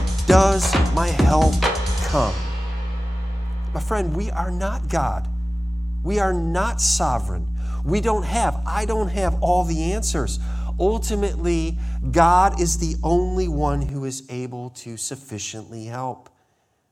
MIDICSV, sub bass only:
0, 0, Header, 1, 2, 480
1, 0, Start_track
1, 0, Tempo, 500000
1, 13335, End_track
2, 0, Start_track
2, 0, Title_t, "Sub bass"
2, 0, Program_c, 0, 38
2, 69, Note_on_c, 0, 34, 103
2, 171, Note_off_c, 0, 34, 0
2, 177, Note_on_c, 0, 34, 84
2, 282, Note_off_c, 0, 34, 0
2, 392, Note_on_c, 0, 34, 77
2, 493, Note_off_c, 0, 34, 0
2, 499, Note_on_c, 0, 34, 104
2, 601, Note_off_c, 0, 34, 0
2, 607, Note_on_c, 0, 34, 85
2, 712, Note_off_c, 0, 34, 0
2, 822, Note_on_c, 0, 34, 78
2, 923, Note_off_c, 0, 34, 0
2, 929, Note_on_c, 0, 34, 102
2, 1031, Note_off_c, 0, 34, 0
2, 1037, Note_on_c, 0, 34, 84
2, 1142, Note_off_c, 0, 34, 0
2, 1252, Note_on_c, 0, 34, 80
2, 1353, Note_off_c, 0, 34, 0
2, 1359, Note_on_c, 0, 34, 100
2, 1461, Note_off_c, 0, 34, 0
2, 1467, Note_on_c, 0, 34, 82
2, 1572, Note_off_c, 0, 34, 0
2, 1682, Note_on_c, 0, 34, 80
2, 1783, Note_off_c, 0, 34, 0
2, 1789, Note_on_c, 0, 34, 99
2, 1891, Note_off_c, 0, 34, 0
2, 1897, Note_on_c, 0, 34, 83
2, 1998, Note_off_c, 0, 34, 0
2, 2004, Note_on_c, 0, 34, 86
2, 8860, Note_off_c, 0, 34, 0
2, 8882, Note_on_c, 0, 34, 88
2, 13335, Note_off_c, 0, 34, 0
2, 13335, End_track
0, 0, End_of_file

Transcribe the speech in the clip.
does my help come? My friend, we are not God. We are not sovereign. We don't have, I don't have all the answers. Ultimately, God is the only one who is able to sufficiently help.